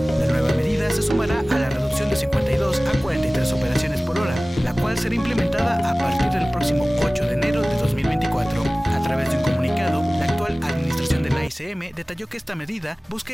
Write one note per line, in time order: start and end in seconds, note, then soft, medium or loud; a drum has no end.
0.00 0.64 D#2 medium
0.08 0.42 D#3 medium
0.08 0.42 D#4 medium
0.08 0.51 C#5 loud
0.08 0.42 D#5 medium
0.08 high bongo medium
0.08 high conga soft
0.08 long guiro medium
0.29 high bongo soft
0.29 high conga soft
0.29 high timbale medium
0.49 0.83 D#3 medium
0.49 0.83 D#4 medium
0.49 0.92 A#4 medium
0.49 0.83 D#5 medium
0.49 high bongo medium
0.49 high conga medium
0.49 high timbale medium
0.49 short guiro medium
0.69 1.27 G#1 medium
0.69 high conga soft
0.69 short guiro medium
0.90 1.07 F#3 medium
0.90 1.07 F#4 medium
0.90 1.07 G#4 medium
0.90 1.48 G#4 medium
0.90 high bongo medium
0.90 high conga soft
0.90 high timbale loud
0.90 long guiro medium
1.10 1.44 F#3 medium
1.10 1.44 F#4 medium
1.10 1.44 G#4 medium
1.10 high bongo soft
1.10 high conga soft
1.10 high timbale medium
1.30 2.27 C#2 medium
1.30 high bongo soft
1.30 low bongo medium
1.30 high conga medium
1.30 high timbale medium
1.30 short guiro medium
1.51 1.68 C#3 medium
1.51 1.68 C#4 medium
1.51 1.68 C#5 medium
1.51 high bongo soft
1.51 low timbale loud
1.51 short guiro medium
1.71 2.11 D#5 loud
1.71 high bongo medium
1.71 high conga soft
1.71 high timbale medium
1.71 long guiro medium
1.91 2.26 C#4 medium
1.91 2.26 C#5 medium
1.91 2.26 C#6 medium
1.91 high bongo soft
1.91 high conga soft
2.12 2.32 C#5 medium
2.12 high bongo medium
2.12 high conga medium
2.12 high timbale medium
2.12 short guiro medium
2.32 2.90 C#2 medium
2.32 2.66 G#3 medium
2.32 2.66 G#4 medium
2.32 2.90 C5 loud
2.32 2.67 G#5 medium
2.32 high conga soft
2.32 low conga medium
2.32 high timbale medium
2.32 short guiro medium
2.53 high bongo medium
2.53 high conga soft
2.53 low conga medium
2.53 long guiro medium
2.73 3.07 C#4 medium
2.73 3.07 C#5 medium
2.73 3.07 C#6 medium
2.73 high bongo soft
2.73 high conga soft
2.73 high timbale medium
2.93 3.89 C2 medium
2.93 high bongo soft
2.93 low bongo medium
2.93 high conga medium
2.93 high timbale medium
2.93 short guiro medium
3.14 3.31 D#3 medium
3.14 3.31 D#4 medium
3.14 3.31 D#5 medium
3.14 4.33 D#5 medium
3.14 high bongo soft
3.14 high conga soft
3.14 short guiro medium
3.34 3.68 C3 medium
3.34 3.69 C4 medium
3.34 3.69 C5 medium
3.34 high bongo medium
3.34 high conga soft
3.34 high timbale medium
3.34 long guiro medium
3.55 high bongo soft
3.55 high conga soft
3.75 4.09 D#3 medium
3.75 4.09 D#4 medium
3.75 4.09 D#5 medium
3.75 high bongo medium
3.75 high conga loud
3.75 high timbale loud
3.75 short guiro medium
3.95 4.53 F2 medium
3.95 high conga soft
3.95 short guiro medium
4.16 4.33 C3 medium
4.16 4.33 C4 medium
4.16 4.34 C5 medium
4.16 high bongo medium
4.16 high conga soft
4.16 high timbale medium
4.16 long guiro medium
4.36 4.70 F3 medium
4.36 4.71 F4 medium
4.36 4.71 F5 medium
4.36 high bongo soft
4.36 high conga soft
4.36 high timbale medium
4.57 5.53 A#1 medium
4.57 high bongo soft
4.57 low bongo medium
4.57 high conga medium
4.57 short guiro medium
4.76 5.10 F3 medium
4.76 5.11 F4 medium
4.76 5.11 F5 medium
4.76 high bongo soft
4.76 high conga medium
4.76 high timbale medium
4.76 short guiro medium
4.97 high bongo medium
4.97 high timbale medium
4.97 long guiro medium
5.17 5.51 C#4 medium
5.17 5.52 C#5 medium
5.17 5.52 C#6 medium
5.17 high bongo soft
5.17 high conga soft
5.38 5.58 C#5 medium
5.38 high bongo medium
5.38 high conga loud
5.38 high timbale medium
5.38 short guiro medium
5.58 6.16 F2 medium
5.58 5.92 G#3 medium
5.58 5.93 G#4 medium
5.58 5.97 F5 loud
5.58 5.93 G#5 medium
5.58 high conga soft
5.58 low conga medium
5.58 high timbale medium
5.58 short guiro medium
5.79 high bongo medium
5.79 high conga soft
5.79 long guiro medium
5.99 6.33 C#4 medium
5.99 6.33 C#5 medium
5.99 6.19 G#5 loud
5.99 6.33 C#6 medium
5.99 high bongo soft
5.99 high conga soft
5.99 high timbale medium
6.19 7.16 B1 medium
6.19 6.42 F#5 loud
6.19 high bongo soft
6.19 low bongo medium
6.19 high conga medium
6.19 high timbale medium
6.19 low timbale medium
6.19 short guiro medium
6.40 6.57 F#3 medium
6.40 6.57 F#4 medium
6.40 6.60 F5 medium
6.40 6.58 F#5 medium
6.40 high bongo soft
6.40 high conga soft
6.40 short guiro medium
6.60 6.94 D3 medium
6.60 6.95 D4 medium
6.60 6.95 D5 medium
6.60 7.80 D5 loud
6.60 high bongo medium
6.60 high conga soft
6.60 high timbale medium
6.60 long guiro medium
6.81 high bongo soft
6.81 high conga soft
7.01 7.35 F#3 medium
7.01 7.35 F#4 medium
7.01 7.36 F#5 medium
7.01 high bongo medium
7.01 high conga medium
7.01 high timbale medium
7.01 short guiro medium
7.22 7.79 A#1 medium
7.22 high conga soft
7.22 short guiro medium
7.42 7.60 D3 medium
7.42 7.59 D4 medium
7.42 7.60 D5 medium
7.42 high bongo medium
7.42 high conga soft
7.42 high timbale medium
7.42 long guiro medium
7.62 7.96 G#3 medium
7.62 7.96 G#4 medium
7.62 7.96 G#5 medium
7.62 high bongo soft
7.62 high conga soft
7.62 high timbale medium
7.83 8.80 A1 medium
7.83 high bongo soft
7.83 low bongo medium
7.83 high conga medium
7.83 short guiro medium
8.04 8.37 E3 medium
8.04 8.37 E4 medium
8.04 8.38 E5 medium
8.04 8.43 F#5 medium
8.04 high bongo soft
8.04 high conga medium
8.04 high timbale medium
8.04 short guiro medium
8.24 high bongo medium
8.24 high conga soft
8.24 high timbale medium
8.24 long guiro medium
8.45 8.79 C#4 medium
8.45 8.79 C#5 medium
8.45 8.79 C#6 medium
8.45 high bongo soft
8.45 high conga soft
8.65 9.08 G#5 loud
8.65 high bongo medium
8.65 high conga medium
8.65 high timbale medium
8.65 short guiro medium
8.85 9.43 E2 medium
8.85 9.20 G#3 medium
8.85 9.20 G#4 medium
8.85 9.20 G#5 medium
8.85 high conga soft
8.85 low conga medium
8.85 high timbale medium
8.85 short guiro medium
9.06 9.17 E5 medium
9.06 high bongo medium
9.06 high conga soft
9.06 long guiro medium
9.26 9.60 C#4 medium
9.26 9.60 C#5 medium
9.26 9.65 D#5 loud
9.26 9.61 C#6 medium
9.26 high bongo soft
9.26 high conga soft
9.26 high timbale medium
9.46 10.43 F2 medium
9.46 high bongo soft
9.46 low bongo medium
9.46 high conga medium
9.46 high timbale medium
9.46 short guiro medium
9.67 9.84 G#3 medium
9.67 9.85 G#4 medium
9.67 10.46 F5 medium
9.67 9.85 G#5 medium
9.67 high bongo soft
9.67 high conga soft
9.67 short guiro medium
9.87 10.21 D#3 medium
9.87 10.22 D#4 medium
9.87 10.22 D#5 medium
9.87 high bongo medium
9.87 high conga soft
9.87 high timbale medium
9.87 long guiro medium
10.08 high bongo soft
10.08 high conga soft
10.28 10.63 G#3 medium
10.28 10.63 G#4 medium
10.28 10.63 G#5 medium
10.28 high bongo medium
10.28 high conga medium
10.28 high timbale medium
10.28 short guiro medium
10.49 11.06 E2 medium
10.49 high conga soft
10.49 short guiro medium
10.69 10.87 E3 medium
10.69 10.87 E4 medium
10.69 10.87 E5 medium
10.69 high bongo medium
10.69 high conga soft
10.69 high timbale loud
10.69 long guiro medium
10.90 11.24 B3 medium
10.90 11.24 B4 medium
10.90 11.24 B5 medium
10.90 high bongo soft
10.90 high conga soft
10.90 high timbale medium
11.10 11.47 D#2 loud
11.10 high bongo soft
11.10 low bongo medium
11.10 high conga medium
11.10 low timbale medium
11.10 short guiro medium
11.30 11.47 A#3 medium
11.30 11.47 A#4 medium
11.30 11.47 A#5 medium
11.30 high bongo soft
11.30 high conga medium
11.30 high timbale medium
11.30 short guiro medium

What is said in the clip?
La nueva medida se sumará a la reducción de 52 a 43 operaciones por hora, la cual será implementada a partir del próximo 8 de enero de 2024. A través de un comunicado, la actual administración del ICM detalló que esta medida busca